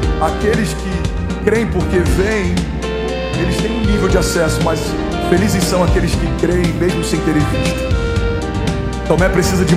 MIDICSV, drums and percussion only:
0, 0, Header, 1, 2, 480
1, 0, Start_track
1, 0, Key_signature, -1, "major"
1, 0, Tempo, 508475
1, 28, Time_signature, 4, 2, 24, 8
1, 9211, End_track
2, 0, Start_track
2, 0, Title_t, "Drums"
2, 28, Note_on_c, 9, 42, 75
2, 29, Note_on_c, 9, 36, 104
2, 122, Note_off_c, 9, 42, 0
2, 123, Note_off_c, 9, 36, 0
2, 265, Note_on_c, 9, 42, 67
2, 359, Note_off_c, 9, 42, 0
2, 385, Note_on_c, 9, 42, 49
2, 479, Note_off_c, 9, 42, 0
2, 504, Note_on_c, 9, 38, 101
2, 506, Note_on_c, 9, 42, 88
2, 598, Note_off_c, 9, 38, 0
2, 600, Note_off_c, 9, 42, 0
2, 744, Note_on_c, 9, 42, 67
2, 838, Note_off_c, 9, 42, 0
2, 865, Note_on_c, 9, 42, 43
2, 959, Note_off_c, 9, 42, 0
2, 986, Note_on_c, 9, 38, 48
2, 988, Note_on_c, 9, 42, 86
2, 989, Note_on_c, 9, 36, 86
2, 1081, Note_off_c, 9, 38, 0
2, 1083, Note_off_c, 9, 42, 0
2, 1084, Note_off_c, 9, 36, 0
2, 1106, Note_on_c, 9, 38, 46
2, 1200, Note_off_c, 9, 38, 0
2, 1228, Note_on_c, 9, 42, 63
2, 1228, Note_on_c, 9, 48, 60
2, 1322, Note_off_c, 9, 48, 0
2, 1323, Note_off_c, 9, 42, 0
2, 1345, Note_on_c, 9, 48, 56
2, 1439, Note_off_c, 9, 48, 0
2, 1464, Note_on_c, 9, 42, 80
2, 1465, Note_on_c, 9, 47, 73
2, 1559, Note_off_c, 9, 42, 0
2, 1559, Note_off_c, 9, 47, 0
2, 1703, Note_on_c, 9, 42, 56
2, 1703, Note_on_c, 9, 43, 88
2, 1797, Note_off_c, 9, 42, 0
2, 1797, Note_off_c, 9, 43, 0
2, 1824, Note_on_c, 9, 43, 81
2, 1918, Note_off_c, 9, 43, 0
2, 1943, Note_on_c, 9, 42, 80
2, 1943, Note_on_c, 9, 49, 92
2, 1947, Note_on_c, 9, 36, 113
2, 2038, Note_off_c, 9, 42, 0
2, 2038, Note_off_c, 9, 49, 0
2, 2042, Note_off_c, 9, 36, 0
2, 2183, Note_on_c, 9, 42, 75
2, 2278, Note_off_c, 9, 42, 0
2, 2304, Note_on_c, 9, 42, 49
2, 2398, Note_off_c, 9, 42, 0
2, 2426, Note_on_c, 9, 54, 73
2, 2427, Note_on_c, 9, 38, 103
2, 2429, Note_on_c, 9, 42, 96
2, 2520, Note_off_c, 9, 54, 0
2, 2521, Note_off_c, 9, 38, 0
2, 2523, Note_off_c, 9, 42, 0
2, 2665, Note_on_c, 9, 42, 75
2, 2759, Note_off_c, 9, 42, 0
2, 2909, Note_on_c, 9, 42, 95
2, 3004, Note_off_c, 9, 42, 0
2, 3148, Note_on_c, 9, 42, 73
2, 3243, Note_off_c, 9, 42, 0
2, 3385, Note_on_c, 9, 54, 65
2, 3386, Note_on_c, 9, 38, 108
2, 3386, Note_on_c, 9, 42, 89
2, 3479, Note_off_c, 9, 54, 0
2, 3481, Note_off_c, 9, 38, 0
2, 3481, Note_off_c, 9, 42, 0
2, 3627, Note_on_c, 9, 36, 96
2, 3627, Note_on_c, 9, 46, 59
2, 3721, Note_off_c, 9, 46, 0
2, 3722, Note_off_c, 9, 36, 0
2, 3867, Note_on_c, 9, 42, 85
2, 3868, Note_on_c, 9, 36, 107
2, 3961, Note_off_c, 9, 42, 0
2, 3962, Note_off_c, 9, 36, 0
2, 4107, Note_on_c, 9, 42, 79
2, 4201, Note_off_c, 9, 42, 0
2, 4229, Note_on_c, 9, 42, 51
2, 4323, Note_off_c, 9, 42, 0
2, 4350, Note_on_c, 9, 38, 107
2, 4350, Note_on_c, 9, 54, 72
2, 4352, Note_on_c, 9, 42, 94
2, 4444, Note_off_c, 9, 54, 0
2, 4445, Note_off_c, 9, 38, 0
2, 4447, Note_off_c, 9, 42, 0
2, 4588, Note_on_c, 9, 42, 73
2, 4682, Note_off_c, 9, 42, 0
2, 4830, Note_on_c, 9, 42, 88
2, 4924, Note_off_c, 9, 42, 0
2, 5070, Note_on_c, 9, 42, 77
2, 5164, Note_off_c, 9, 42, 0
2, 5305, Note_on_c, 9, 54, 69
2, 5306, Note_on_c, 9, 38, 117
2, 5306, Note_on_c, 9, 42, 88
2, 5399, Note_off_c, 9, 54, 0
2, 5400, Note_off_c, 9, 38, 0
2, 5400, Note_off_c, 9, 42, 0
2, 5547, Note_on_c, 9, 46, 58
2, 5548, Note_on_c, 9, 36, 93
2, 5641, Note_off_c, 9, 46, 0
2, 5642, Note_off_c, 9, 36, 0
2, 5789, Note_on_c, 9, 36, 113
2, 5789, Note_on_c, 9, 42, 87
2, 5883, Note_off_c, 9, 42, 0
2, 5884, Note_off_c, 9, 36, 0
2, 6029, Note_on_c, 9, 42, 73
2, 6123, Note_off_c, 9, 42, 0
2, 6149, Note_on_c, 9, 42, 53
2, 6243, Note_off_c, 9, 42, 0
2, 6268, Note_on_c, 9, 54, 73
2, 6269, Note_on_c, 9, 38, 115
2, 6270, Note_on_c, 9, 42, 97
2, 6362, Note_off_c, 9, 54, 0
2, 6363, Note_off_c, 9, 38, 0
2, 6365, Note_off_c, 9, 42, 0
2, 6506, Note_on_c, 9, 42, 73
2, 6601, Note_off_c, 9, 42, 0
2, 6749, Note_on_c, 9, 42, 85
2, 6843, Note_off_c, 9, 42, 0
2, 6986, Note_on_c, 9, 42, 71
2, 7081, Note_off_c, 9, 42, 0
2, 7225, Note_on_c, 9, 54, 68
2, 7226, Note_on_c, 9, 38, 108
2, 7226, Note_on_c, 9, 42, 87
2, 7319, Note_off_c, 9, 54, 0
2, 7320, Note_off_c, 9, 38, 0
2, 7320, Note_off_c, 9, 42, 0
2, 7467, Note_on_c, 9, 36, 93
2, 7468, Note_on_c, 9, 46, 62
2, 7561, Note_off_c, 9, 36, 0
2, 7562, Note_off_c, 9, 46, 0
2, 7704, Note_on_c, 9, 42, 84
2, 7707, Note_on_c, 9, 36, 113
2, 7799, Note_off_c, 9, 42, 0
2, 7802, Note_off_c, 9, 36, 0
2, 7945, Note_on_c, 9, 42, 72
2, 8040, Note_off_c, 9, 42, 0
2, 8066, Note_on_c, 9, 42, 53
2, 8160, Note_off_c, 9, 42, 0
2, 8186, Note_on_c, 9, 54, 71
2, 8187, Note_on_c, 9, 38, 112
2, 8189, Note_on_c, 9, 42, 100
2, 8281, Note_off_c, 9, 38, 0
2, 8281, Note_off_c, 9, 54, 0
2, 8283, Note_off_c, 9, 42, 0
2, 8428, Note_on_c, 9, 42, 77
2, 8523, Note_off_c, 9, 42, 0
2, 8550, Note_on_c, 9, 42, 46
2, 8644, Note_off_c, 9, 42, 0
2, 8671, Note_on_c, 9, 36, 92
2, 8671, Note_on_c, 9, 42, 92
2, 8765, Note_off_c, 9, 36, 0
2, 8765, Note_off_c, 9, 42, 0
2, 8912, Note_on_c, 9, 42, 70
2, 9006, Note_off_c, 9, 42, 0
2, 9148, Note_on_c, 9, 54, 69
2, 9149, Note_on_c, 9, 38, 109
2, 9149, Note_on_c, 9, 42, 90
2, 9211, Note_off_c, 9, 38, 0
2, 9211, Note_off_c, 9, 42, 0
2, 9211, Note_off_c, 9, 54, 0
2, 9211, End_track
0, 0, End_of_file